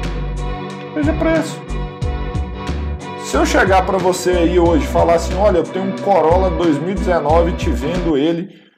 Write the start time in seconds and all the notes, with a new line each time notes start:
Already playing: G1 G2 D3 F#4 B4
0.04 finger snap, snare, clap, closed hi-hat
0.37 G2 D3 F#4 B4, shaker
0.70 closed hi-hat
1.01 F#1 D3 G3 F#4 B4, kick, shaker
1.36 finger snap, snare, clap, closed hi-hat
1.67 G1 G2 D3 F#4 B4, shaker
2.01 G1 G2 D3 F#4 B4, kick, closed hi-hat
2.34 B1, kick, closed hi-hat, shaker
2.52 G2 D3 F#4 B4
2.67 D2, finger snap, snare, clap, closed hi-hat
3.01 G2 D3 F#4 B4, shaker
3.34 B1, closed hi-hat
3.67 kick, shaker
4.00 finger snap, snare, clap, closed hi-hat
4.30 C2 C3 B3 E4 D5, shaker
4.64 C3 B3 E4 D5, kick, closed hi-hat
4.98 kick, closed hi-hat, shaker
5.31 finger snap, snare, clap, closed hi-hat
5.65 C3 B3 E4 D5, shaker
5.97 closed hi-hat
6.29 C2 C3 B3 E4 D5, kick, shaker
6.63 finger snap, snare, clap, closed hi-hat
6.95 B1 C3 B3 E4 D5, shaker
7.28 C2 C3 B3 E4 D5, kick, closed hi-hat
7.62 C2, kick, closed hi-hat, shaker
7.81 C3 B3 E4 D5, snare
7.95 G1, finger snap, snare, clap, closed hi-hat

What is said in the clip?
Veja preço. Se eu chegar para você aí hoje e falar assim, olha, eu tenho um Corolla 2019 te vendo ele